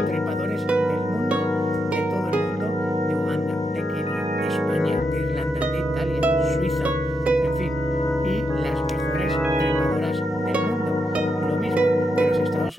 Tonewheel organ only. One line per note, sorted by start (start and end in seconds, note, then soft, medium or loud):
0.01 2.48 G#2 medium
0.01 2.51 D#3 soft
0.07 2.53 F#3 soft
0.07 2.54 B3 soft
0.12 2.55 A#4 medium
2.49 4.97 G#2 medium
2.49 3.74 D#3 soft
2.54 5.00 F#3 soft
2.54 5.01 B3 medium
2.60 5.03 A#4 medium
3.75 4.99 D#3 soft
3.75 4.99 G#3 soft
3.75 5.00 G#4 soft
4.07 4.50 D#5 soft
4.38 4.86 C#5 soft
4.69 5.01 B4 soft
4.97 7.42 C#2 medium
4.97 7.42 C#3 medium
4.97 7.44 E3 medium
5.01 7.46 D#3 medium
5.01 7.46 B4 medium
7.43 9.90 C#2 medium
7.43 8.46 C#3 soft
7.43 9.91 E3 soft
7.47 9.92 D#4 soft
7.47 9.92 B4 medium
8.47 9.90 C#3 soft
8.47 9.88 D#3 soft
8.47 9.91 C#4 soft
8.47 9.92 G#4 medium
8.98 9.17 C#5 soft
9.15 9.36 D#5 soft
9.30 9.59 E5 soft
9.45 9.72 G#5 soft
9.60 9.79 B5 medium
9.75 9.97 C#5 medium
9.88 12.33 G#2 medium
9.88 12.34 D#3 soft
9.88 12.36 F#3 medium
9.88 12.37 B3 medium
9.93 12.37 A#4 medium
12.35 12.69 G#2 medium
12.35 12.69 D#3 medium
12.35 12.69 F#3 medium
12.35 12.69 B3 medium
12.39 12.69 A#4 medium